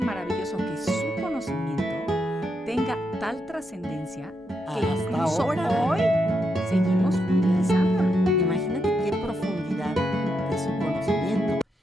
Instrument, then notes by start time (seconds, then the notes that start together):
nylon-string guitar
Already playing: B4
0.02 A3 D4
0.30 A4
0.58 A3 D4
0.87 A2 C#5
1.17 A3 E4
1.47 C#3
1.78 A3 E4 B4
2.08 E3 G#4
2.42 B3 D4
2.77 A2 A4
3.13 A3 C#4
3.83 A3 C#4
4.49 A3 C#4
4.82 A2 A4
4.99 A3
5.13 A3 C#4
5.26 E3
5.40 B4
5.55 A3
5.70 A3 C#4 C#5
5.86 E3
5.98 A3 E5
6.13 E3
6.28 A3 C#4
6.42 A3
6.55 A2 C#5
6.70 F#3
6.85 F#3 C#4
6.99 A3
7.14 B4
7.28 F#3
7.42 F#3 C#4
7.56 A3
7.69 F#3 A4
7.85 A3
7.98 F#3 C#4
8.13 F#3
8.26 D3 F#4
8.41 A3
8.54 A3 D4
8.69 D4
8.84 G#4
8.99 A3
9.12 A3 D4 A4
9.28 D4
9.42 A3 D5
9.57 D4
9.70 A3 D4
9.85 A3
9.96 C#3 B4
10.13 A3
10.26 A3 E4
10.38 C#4
10.52 A4
10.68 A3
10.80 A3 E4
10.95 C#4
11.08 A3 G#4
11.21 C#4
11.35 A3 E4
11.48 A3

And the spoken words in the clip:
maravilloso que su conocimiento tenga tal trascendencia que Hasta incluso ahora. hoy seguimos es. utilizándolo. Imagínate qué profundidad de su conocimiento,